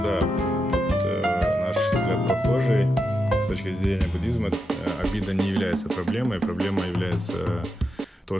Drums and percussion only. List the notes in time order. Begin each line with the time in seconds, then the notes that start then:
0.21 kick, ride
0.37 kick, snare, ride
0.73 kick
0.89 kick, hi-hat pedal, ride
1.25 ride
1.41 kick, ride
1.93 kick, hi-hat pedal, ride
2.28 ride
2.44 kick, ride
2.97 kick, hi-hat pedal, ride
3.32 kick, ride
3.48 kick
3.84 kick
4.01 kick, hi-hat pedal, ride
4.52 snare
4.70 snare
4.86 snare
5.04 snare, hi-hat pedal
5.22 snare
5.39 snare
5.56 high tom
5.73 high tom
5.90 snare
6.08 hi-hat pedal, high tom
6.25 high tom
6.42 high tom
6.60 snare
6.77 snare
6.95 floor tom
7.12 floor tom, hi-hat pedal
7.29 snare
7.47 floor tom
7.64 snare
7.81 kick
7.99 snare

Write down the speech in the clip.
да, тут э, наш взгляд похожий. С точки зрения буддизма э, обида не является проблемой. Проблема является то,